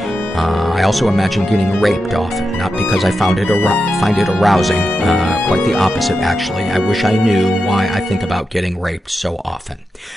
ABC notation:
X:1
M:2/4
L:1/16
Q:1/4=132
K:F#
V:1 name="Violin"
d4 B4 | c4 e3 d | c2 e2 f2 b2 | d'2 b2 c'2 b2 |
a2 g2 g2 z2 | d4 f2 g2 | c2 d2 e4 | f8- |
f8 |]
V:2 name="Viola"
B4 G4- | G4 G4 | A4 C4 | D8 |
E8 | F4 D4 | A4 G2 z2 | A8- |
A8 |]
V:3 name="Grand piano"
[B,,,G,DG]4 [B,,,G,DG]4 | [C,,G,EG]4 [B,,,G,Gc]4 | [A,,,A,Fc]8 | [B,,,DFB]8 |
[C,,CEG]8 | [D,,A,DF]4 [B,,,B,DG]4 | [C,,B,FG]4 [C,,B,CG]4 | [F,,F,A,CFc]8- |
[F,,F,A,CFc]8 |]
V:4 name="Cello" clef=bass
G,4 F,4 | E,4 G,4 | A,4 A,4 | F,8 |
E,4 E,4 | F,4 G,2 A,2 | B,4 B,2 z2 | A,8- |
A,8 |]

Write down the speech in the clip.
Uh, I also imagine getting raped often, not because I found it ar- find it arousing, uh, quite the opposite actually. I wish I knew why I think about getting raped so often.